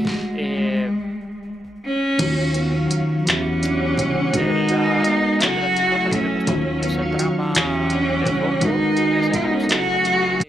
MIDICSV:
0, 0, Header, 1, 7, 480
1, 0, Start_track
1, 0, Tempo, 714286
1, 35, Time_signature, 6, 3, 24, 8
1, 7018, End_track
2, 0, Start_track
2, 0, Title_t, "Analog synth pad"
2, 0, Program_c, 0, 89
2, 1480, Note_on_c, 0, 54, 73
2, 1483, Note_on_c, 0, 77, 67
2, 1485, Note_on_c, 0, 85, 87
2, 2190, Note_off_c, 0, 54, 0
2, 2192, Note_off_c, 0, 77, 0
2, 2193, Note_off_c, 0, 85, 0
2, 2197, Note_on_c, 0, 78, 74
2, 2197, Note_on_c, 0, 86, 79
2, 2198, Note_on_c, 0, 55, 69
2, 2909, Note_off_c, 0, 55, 0
2, 2909, Note_off_c, 0, 86, 0
2, 2909, Note_on_c, 0, 82, 78
2, 2913, Note_on_c, 0, 80, 86
2, 3622, Note_off_c, 0, 78, 0
2, 3625, Note_off_c, 0, 82, 0
2, 3627, Note_off_c, 0, 80, 0
2, 3634, Note_on_c, 0, 57, 71
2, 3634, Note_on_c, 0, 88, 77
2, 3635, Note_on_c, 0, 80, 65
2, 4344, Note_on_c, 0, 54, 78
2, 4344, Note_on_c, 0, 77, 73
2, 4344, Note_on_c, 0, 85, 86
2, 4347, Note_off_c, 0, 57, 0
2, 4347, Note_off_c, 0, 88, 0
2, 4348, Note_off_c, 0, 80, 0
2, 5061, Note_on_c, 0, 78, 67
2, 5061, Note_on_c, 0, 86, 83
2, 5062, Note_off_c, 0, 54, 0
2, 5062, Note_off_c, 0, 77, 0
2, 5062, Note_off_c, 0, 85, 0
2, 5064, Note_on_c, 0, 55, 74
2, 5780, Note_off_c, 0, 86, 0
2, 5782, Note_off_c, 0, 55, 0
2, 5788, Note_on_c, 0, 80, 86
2, 5790, Note_on_c, 0, 82, 76
2, 6493, Note_off_c, 0, 78, 0
2, 6499, Note_off_c, 0, 80, 0
2, 6505, Note_off_c, 0, 82, 0
2, 6507, Note_on_c, 0, 80, 65
2, 6508, Note_on_c, 0, 57, 73
2, 6513, Note_on_c, 0, 88, 79
2, 7018, Note_off_c, 0, 57, 0
2, 7018, Note_off_c, 0, 80, 0
2, 7018, Note_off_c, 0, 88, 0
2, 7018, End_track
3, 0, Start_track
3, 0, Title_t, "Tine electric piano"
3, 0, Program_c, 1, 4
3, 0, Control_c, 1, 64, 127
3, 45, Control_c, 1, 64, 0
3, 1464, Note_on_c, 1, 51, 73
3, 1471, Note_on_c, 1, 58, 73
3, 1480, Note_on_c, 1, 65, 70
3, 1485, Note_on_c, 1, 66, 72
3, 1491, Note_on_c, 1, 73, 83
3, 1606, Control_c, 1, 64, 127
3, 2042, Note_off_c, 1, 51, 0
3, 2045, Note_off_c, 1, 58, 0
3, 2050, Note_off_c, 1, 65, 0
3, 2052, Note_off_c, 1, 66, 0
3, 2056, Note_off_c, 1, 73, 0
3, 2187, Note_on_c, 1, 52, 69
3, 2194, Note_on_c, 1, 59, 60
3, 2201, Note_on_c, 1, 66, 64
3, 2202, Control_c, 1, 64, 0
3, 2209, Note_on_c, 1, 67, 60
3, 2217, Note_on_c, 1, 76, 73
3, 2334, Control_c, 1, 64, 127
3, 2763, Note_off_c, 1, 52, 0
3, 2767, Note_off_c, 1, 59, 0
3, 2771, Note_off_c, 1, 66, 0
3, 2774, Note_off_c, 1, 67, 0
3, 2778, Note_off_c, 1, 76, 0
3, 2905, Note_on_c, 1, 56, 82
3, 2912, Note_on_c, 1, 63, 69
3, 2920, Note_on_c, 1, 66, 77
3, 2923, Control_c, 1, 64, 0
3, 2927, Note_on_c, 1, 70, 73
3, 2933, Note_on_c, 1, 71, 83
3, 3060, Control_c, 1, 64, 127
3, 3483, Note_off_c, 1, 56, 0
3, 3486, Note_off_c, 1, 63, 0
3, 3490, Note_off_c, 1, 66, 0
3, 3494, Note_off_c, 1, 70, 0
3, 3496, Note_off_c, 1, 71, 0
3, 3626, Note_on_c, 1, 54, 68
3, 3632, Note_on_c, 1, 61, 62
3, 3637, Note_on_c, 1, 64, 60
3, 3643, Control_c, 1, 64, 0
3, 3647, Note_on_c, 1, 68, 65
3, 3652, Note_on_c, 1, 69, 71
3, 3742, Control_c, 1, 64, 127
3, 4203, Note_off_c, 1, 54, 0
3, 4206, Note_off_c, 1, 61, 0
3, 4209, Note_off_c, 1, 64, 0
3, 4213, Note_off_c, 1, 68, 0
3, 4216, Note_off_c, 1, 69, 0
3, 4346, Note_on_c, 1, 51, 79
3, 4350, Note_on_c, 1, 63, 75
3, 4358, Note_on_c, 1, 65, 79
3, 4363, Control_c, 1, 64, 0
3, 4365, Note_on_c, 1, 66, 70
3, 4373, Note_on_c, 1, 73, 89
3, 4476, Control_c, 1, 64, 127
3, 4923, Note_off_c, 1, 51, 0
3, 4925, Note_off_c, 1, 63, 0
3, 4929, Note_off_c, 1, 65, 0
3, 4933, Note_off_c, 1, 66, 0
3, 4936, Note_off_c, 1, 73, 0
3, 5067, Note_on_c, 1, 52, 69
3, 5071, Note_on_c, 1, 64, 63
3, 5078, Note_on_c, 1, 66, 60
3, 5085, Control_c, 1, 64, 0
3, 5087, Note_on_c, 1, 67, 60
3, 5094, Note_on_c, 1, 76, 73
3, 5212, Control_c, 1, 64, 127
3, 5644, Note_off_c, 1, 52, 0
3, 5646, Note_off_c, 1, 64, 0
3, 5649, Note_off_c, 1, 66, 0
3, 5653, Note_off_c, 1, 67, 0
3, 5657, Note_off_c, 1, 76, 0
3, 5781, Note_on_c, 1, 56, 80
3, 5787, Note_on_c, 1, 63, 77
3, 5798, Note_on_c, 1, 66, 71
3, 5802, Note_on_c, 1, 70, 73
3, 5803, Control_c, 1, 64, 0
3, 5809, Note_on_c, 1, 71, 89
3, 5941, Control_c, 1, 64, 127
3, 6360, Note_off_c, 1, 56, 0
3, 6363, Note_off_c, 1, 63, 0
3, 6369, Note_off_c, 1, 66, 0
3, 6371, Note_off_c, 1, 70, 0
3, 6374, Note_off_c, 1, 71, 0
3, 6500, Note_on_c, 1, 54, 67
3, 6508, Note_on_c, 1, 61, 60
3, 6515, Note_on_c, 1, 64, 59
3, 6520, Note_on_c, 1, 68, 65
3, 6523, Control_c, 1, 64, 0
3, 6530, Note_on_c, 1, 69, 76
3, 6634, Control_c, 1, 64, 127
3, 7018, Note_off_c, 1, 54, 0
3, 7018, Note_off_c, 1, 61, 0
3, 7018, Note_off_c, 1, 64, 0
3, 7018, Note_off_c, 1, 68, 0
3, 7018, Note_off_c, 1, 69, 0
3, 7018, End_track
4, 0, Start_track
4, 0, Title_t, "Cello"
4, 0, Program_c, 2, 42
4, 45, Note_on_c, 2, 56, 77
4, 1000, Note_off_c, 2, 56, 0
4, 1247, Note_on_c, 2, 61, 91
4, 1934, Note_off_c, 2, 61, 0
4, 2221, Note_on_c, 2, 61, 83
4, 2931, Note_on_c, 2, 63, 99
4, 2941, Note_off_c, 2, 61, 0
4, 3649, Note_on_c, 2, 66, 105
4, 3659, Note_off_c, 2, 63, 0
4, 4124, Note_on_c, 2, 61, 86
4, 4134, Note_off_c, 2, 66, 0
4, 4839, Note_off_c, 2, 61, 0
4, 5100, Note_on_c, 2, 61, 93
4, 5813, Note_on_c, 2, 63, 101
4, 5824, Note_off_c, 2, 61, 0
4, 6281, Note_on_c, 2, 65, 78
4, 6291, Note_off_c, 2, 63, 0
4, 6342, Note_on_c, 2, 63, 80
4, 6352, Note_off_c, 2, 65, 0
4, 6409, Note_on_c, 2, 61, 78
4, 6420, Note_off_c, 2, 63, 0
4, 6474, Note_on_c, 2, 63, 73
4, 6484, Note_off_c, 2, 61, 0
4, 6541, Note_on_c, 2, 66, 103
4, 6551, Note_off_c, 2, 63, 0
4, 7008, Note_off_c, 2, 66, 0
4, 7018, End_track
5, 0, Start_track
5, 0, Title_t, "Clean electric guitar"
5, 0, Program_c, 3, 27
5, 0, Note_on_c, 3, 52, 69
5, 0, Note_on_c, 3, 55, 53
5, 0, Note_on_c, 3, 66, 59
5, 87, Note_off_c, 3, 55, 0
5, 90, Note_off_c, 3, 52, 0
5, 422, Note_off_c, 3, 66, 0
5, 1473, Note_on_c, 3, 51, 90
5, 1713, Note_on_c, 3, 59, 60
5, 1835, Note_off_c, 3, 59, 0
5, 1835, Note_on_c, 3, 61, 49
5, 1949, Note_on_c, 3, 54, 58
5, 2185, Note_off_c, 3, 51, 0
5, 2187, Note_on_c, 3, 52, 86
5, 2243, Note_off_c, 3, 61, 0
5, 2440, Note_on_c, 3, 62, 65
5, 2668, Note_off_c, 3, 54, 0
5, 2671, Note_on_c, 3, 55, 60
5, 2910, Note_off_c, 3, 55, 0
5, 2913, Note_on_c, 3, 56, 85
5, 2959, Note_off_c, 3, 52, 0
5, 2965, Note_off_c, 3, 62, 0
5, 3155, Note_on_c, 3, 66, 60
5, 3396, Note_on_c, 3, 59, 61
5, 3634, Note_off_c, 3, 56, 0
5, 3646, Note_on_c, 3, 54, 84
5, 3683, Note_off_c, 3, 59, 0
5, 3885, Note_off_c, 3, 66, 0
5, 3888, Note_on_c, 3, 64, 65
5, 4116, Note_on_c, 3, 57, 59
5, 4366, Note_on_c, 3, 51, 84
5, 4403, Note_off_c, 3, 57, 0
5, 4409, Note_off_c, 3, 64, 0
5, 4593, Note_on_c, 3, 59, 61
5, 4719, Note_off_c, 3, 59, 0
5, 4719, Note_on_c, 3, 61, 46
5, 4832, Note_off_c, 3, 54, 0
5, 4835, Note_on_c, 3, 54, 60
5, 5076, Note_off_c, 3, 51, 0
5, 5078, Note_on_c, 3, 52, 80
5, 5125, Note_off_c, 3, 61, 0
5, 5326, Note_on_c, 3, 62, 62
5, 5556, Note_off_c, 3, 54, 0
5, 5558, Note_on_c, 3, 55, 63
5, 5792, Note_off_c, 3, 55, 0
5, 5795, Note_on_c, 3, 56, 83
5, 5845, Note_off_c, 3, 52, 0
5, 5848, Note_off_c, 3, 62, 0
5, 6029, Note_on_c, 3, 66, 59
5, 6276, Note_on_c, 3, 59, 57
5, 6513, Note_off_c, 3, 56, 0
5, 6516, Note_on_c, 3, 54, 82
5, 6564, Note_off_c, 3, 59, 0
5, 6757, Note_off_c, 3, 66, 0
5, 6759, Note_on_c, 3, 64, 65
5, 6992, Note_on_c, 3, 57, 62
5, 7018, Note_off_c, 3, 54, 0
5, 7018, Note_off_c, 3, 57, 0
5, 7018, Note_off_c, 3, 64, 0
5, 7018, End_track
6, 0, Start_track
6, 0, Title_t, "Analog synth bass"
6, 0, Program_c, 4, 38
6, 1478, Note_on_c, 4, 39, 108
6, 1930, Note_off_c, 4, 39, 0
6, 1969, Note_on_c, 4, 40, 45
6, 2013, Note_off_c, 4, 40, 0
6, 2209, Note_on_c, 4, 40, 97
6, 2655, Note_off_c, 4, 40, 0
6, 2678, Note_on_c, 4, 30, 92
6, 2918, Note_on_c, 4, 32, 119
6, 2928, Note_off_c, 4, 30, 0
6, 3369, Note_off_c, 4, 32, 0
6, 3406, Note_on_c, 4, 30, 44
6, 3451, Note_off_c, 4, 30, 0
6, 3649, Note_on_c, 4, 30, 86
6, 4095, Note_off_c, 4, 30, 0
6, 4356, Note_on_c, 4, 39, 104
6, 4808, Note_off_c, 4, 39, 0
6, 4846, Note_on_c, 4, 40, 50
6, 4891, Note_off_c, 4, 40, 0
6, 5080, Note_on_c, 4, 40, 96
6, 5531, Note_off_c, 4, 40, 0
6, 5552, Note_on_c, 4, 30, 88
6, 5769, Note_off_c, 4, 30, 0
6, 5797, Note_on_c, 4, 32, 106
6, 6249, Note_off_c, 4, 32, 0
6, 6278, Note_on_c, 4, 30, 47
6, 6325, Note_off_c, 4, 30, 0
6, 6524, Note_on_c, 4, 30, 86
6, 6972, Note_off_c, 4, 30, 0
6, 7018, End_track
7, 0, Start_track
7, 0, Title_t, "Drums"
7, 33, Note_on_c, 9, 36, 84
7, 48, Note_on_c, 9, 38, 73
7, 100, Note_off_c, 9, 36, 0
7, 115, Note_off_c, 9, 38, 0
7, 1472, Note_on_c, 9, 49, 93
7, 1474, Note_on_c, 9, 36, 113
7, 1474, Note_on_c, 9, 42, 80
7, 1539, Note_off_c, 9, 49, 0
7, 1541, Note_off_c, 9, 36, 0
7, 1541, Note_off_c, 9, 42, 0
7, 1709, Note_on_c, 9, 42, 54
7, 1776, Note_off_c, 9, 42, 0
7, 1954, Note_on_c, 9, 42, 77
7, 2021, Note_off_c, 9, 42, 0
7, 2198, Note_on_c, 9, 42, 75
7, 2212, Note_on_c, 9, 39, 112
7, 2265, Note_off_c, 9, 42, 0
7, 2279, Note_off_c, 9, 39, 0
7, 2438, Note_on_c, 9, 42, 54
7, 2505, Note_off_c, 9, 42, 0
7, 2672, Note_on_c, 9, 36, 80
7, 2681, Note_on_c, 9, 42, 81
7, 2739, Note_off_c, 9, 36, 0
7, 2748, Note_off_c, 9, 42, 0
7, 2913, Note_on_c, 9, 36, 120
7, 2915, Note_on_c, 9, 42, 77
7, 2981, Note_off_c, 9, 36, 0
7, 2982, Note_off_c, 9, 42, 0
7, 3149, Note_on_c, 9, 42, 58
7, 3216, Note_off_c, 9, 42, 0
7, 3390, Note_on_c, 9, 42, 72
7, 3457, Note_off_c, 9, 42, 0
7, 3632, Note_on_c, 9, 42, 79
7, 3646, Note_on_c, 9, 39, 117
7, 3699, Note_off_c, 9, 42, 0
7, 3713, Note_off_c, 9, 39, 0
7, 3874, Note_on_c, 9, 42, 57
7, 3941, Note_off_c, 9, 42, 0
7, 4109, Note_on_c, 9, 36, 80
7, 4116, Note_on_c, 9, 42, 80
7, 4176, Note_off_c, 9, 36, 0
7, 4184, Note_off_c, 9, 42, 0
7, 4349, Note_on_c, 9, 42, 74
7, 4351, Note_on_c, 9, 36, 114
7, 4417, Note_off_c, 9, 42, 0
7, 4418, Note_off_c, 9, 36, 0
7, 4588, Note_on_c, 9, 42, 56
7, 4655, Note_off_c, 9, 42, 0
7, 4833, Note_on_c, 9, 42, 75
7, 4900, Note_off_c, 9, 42, 0
7, 5073, Note_on_c, 9, 42, 78
7, 5087, Note_on_c, 9, 39, 110
7, 5140, Note_off_c, 9, 42, 0
7, 5154, Note_off_c, 9, 39, 0
7, 5309, Note_on_c, 9, 42, 56
7, 5376, Note_off_c, 9, 42, 0
7, 5548, Note_on_c, 9, 36, 81
7, 5554, Note_on_c, 9, 42, 74
7, 5615, Note_off_c, 9, 36, 0
7, 5621, Note_off_c, 9, 42, 0
7, 5788, Note_on_c, 9, 42, 82
7, 5791, Note_on_c, 9, 36, 118
7, 5856, Note_off_c, 9, 42, 0
7, 5858, Note_off_c, 9, 36, 0
7, 6026, Note_on_c, 9, 42, 55
7, 6093, Note_off_c, 9, 42, 0
7, 6273, Note_on_c, 9, 36, 88
7, 6273, Note_on_c, 9, 42, 73
7, 6340, Note_off_c, 9, 36, 0
7, 6341, Note_off_c, 9, 42, 0
7, 6513, Note_on_c, 9, 42, 77
7, 6527, Note_on_c, 9, 39, 113
7, 6581, Note_off_c, 9, 42, 0
7, 6595, Note_off_c, 9, 39, 0
7, 6754, Note_on_c, 9, 42, 55
7, 6821, Note_off_c, 9, 42, 0
7, 6990, Note_on_c, 9, 36, 83
7, 6997, Note_on_c, 9, 42, 78
7, 7018, Note_off_c, 9, 36, 0
7, 7018, Note_off_c, 9, 42, 0
7, 7018, End_track
0, 0, End_of_file